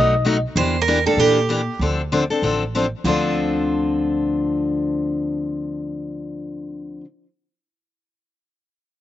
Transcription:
0.00 0.43 B1 medium
0.00 0.13 B2 medium
0.00 0.13 F#3 medium
0.00 0.13 A3 medium
0.00 0.14 D#4 medium
0.00 0.14 F#4 medium
0.00 0.41 D#5 loud
0.25 0.35 B2 medium
0.25 0.36 F#3 medium
0.25 0.36 A3 medium
0.25 0.36 D#4 medium
0.25 0.36 F#4 medium
0.56 1.06 E2 medium
0.56 0.76 E3 medium
0.56 0.76 A#3 medium
0.56 0.76 D4 medium
0.56 0.76 G4 medium
0.56 0.81 C5 loud
0.81 1.06 A#4 medium
0.88 0.98 E3 medium
0.88 0.98 A#3 medium
0.88 0.98 D4 medium
0.88 0.99 G4 medium
1.06 1.18 A#3 soft
1.06 1.19 D4 medium
1.06 1.18 G4 medium
1.06 1.19 A4 medium
1.17 1.67 A#2 medium
1.17 1.38 E3 medium
1.17 1.38 A#3 medium
1.17 1.39 D4 medium
1.17 1.81 G4 medium
1.17 1.39 G4 medium
1.49 1.60 E3 medium
1.49 1.60 A#3 medium
1.49 1.60 D4 medium
1.49 1.60 G4 medium
1.79 2.30 D2 medium
1.79 2.00 D3 medium
1.79 2.00 F3 medium
1.79 2.01 C4 medium
1.79 2.01 D4 medium
1.79 2.01 A4 medium
2.12 2.22 D3 medium
2.12 2.23 F3 medium
2.12 2.23 C4 medium
2.12 2.23 D4 medium
2.12 2.23 A4 medium
2.30 2.42 C4 soft
2.30 2.42 D4 soft
2.30 2.42 A4 medium
2.42 2.92 A1 medium
2.42 2.63 D3 medium
2.42 2.62 F3 medium
2.42 2.63 C4 medium
2.42 2.63 D4 medium
2.42 2.63 A4 medium
2.75 2.85 D3 medium
2.75 2.85 F3 medium
2.75 2.85 C4 medium
2.75 2.85 D4 medium
2.75 2.85 A4 medium
3.04 7.00 D2 medium
3.04 7.04 D3 medium
3.04 7.05 F3 medium
3.04 7.05 C4 medium
3.04 7.05 D4 medium
3.04 7.00 F4 medium
3.04 7.06 A4 medium

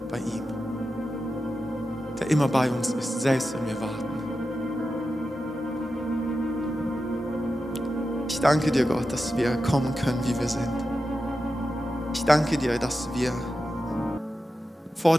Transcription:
0.00 14.18 A#1 medium
0.00 14.18 A#2 medium
0.00 14.18 A#3 medium
0.00 14.18 D#4 medium
0.00 14.18 A#4 medium
0.00 14.18 C5 medium
0.08 1.30 C4 loud
1.28 1.89 C#4 medium
1.88 2.49 C4 medium
2.48 3.65 C#4 medium
3.66 4.56 C#4 loud
4.86 7.29 D#4 loud
7.28 8.47 C#4 medium
8.48 9.08 C4 medium
9.06 9.70 A#3 medium
9.69 13.28 C#4 medium
13.85 14.18 D#4 medium

